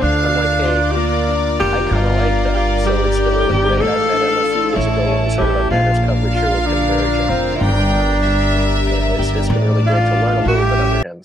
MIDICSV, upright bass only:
0, 0, Header, 1, 2, 480
1, 0, Start_track
1, 0, Tempo, 632911
1, 13, Time_signature, 6, 3, 24, 8
1, 8363, End_track
2, 0, Start_track
2, 0, Title_t, "Upright bass"
2, 0, Program_c, 0, 32
2, 15, Note_on_c, 0, 38, 93
2, 1183, Note_off_c, 0, 38, 0
2, 1216, Note_on_c, 0, 29, 75
2, 1440, Note_off_c, 0, 29, 0
2, 1448, Note_on_c, 0, 31, 101
2, 2620, Note_off_c, 0, 31, 0
2, 2651, Note_on_c, 0, 31, 84
2, 2877, Note_off_c, 0, 31, 0
2, 2891, Note_on_c, 0, 33, 92
2, 3581, Note_off_c, 0, 33, 0
2, 3609, Note_on_c, 0, 33, 100
2, 4061, Note_off_c, 0, 33, 0
2, 4094, Note_on_c, 0, 33, 84
2, 4318, Note_off_c, 0, 33, 0
2, 4326, Note_on_c, 0, 34, 100
2, 5498, Note_off_c, 0, 34, 0
2, 5531, Note_on_c, 0, 29, 72
2, 5756, Note_off_c, 0, 29, 0
2, 5771, Note_on_c, 0, 31, 93
2, 6939, Note_off_c, 0, 31, 0
2, 6966, Note_on_c, 0, 31, 82
2, 7193, Note_off_c, 0, 31, 0
2, 7203, Note_on_c, 0, 33, 114
2, 7896, Note_off_c, 0, 33, 0
2, 7926, Note_on_c, 0, 33, 99
2, 8363, Note_off_c, 0, 33, 0
2, 8363, End_track
0, 0, End_of_file